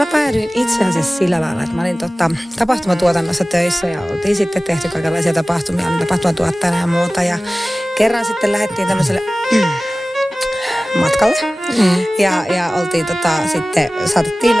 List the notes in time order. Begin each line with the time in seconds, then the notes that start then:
0.00 F4
0.16 A4
0.56 A#3 A#4
0.95 C#4
1.34 A#3
2.69 D#4
2.87 F3
3.07 G4
3.25 G#4
3.63 F4
3.82 G4
4.00 G#4
4.36 G4
4.73 F4
4.91 G4
5.08 G#4
5.26 G4
5.44 G#4
5.80 A#4
5.99 G#4
6.36 G4
6.53 G#4
6.72 A#4
6.90 C5
7.10 G4
7.28 G#3
7.47 A#4
7.66 C5
8.01 G#4
8.20 A#4
8.37 C5
8.72 A#4
9.08 G#4
9.27 A#4
9.44 C5
9.63 A#4
9.80 C5
10.15 C#5
10.33 C5
10.70 A#4
10.86 C5
11.06 C#5
11.24 D#5
11.42 D#4
11.59 F4
11.78 F#4
11.95 A4
12.30 D#4
12.49 F4
12.66 F#4
13.01 F4
13.37 D#4
13.56 F#4
13.73 G#4
13.91 F#4
14.09 G#4
14.43 A#4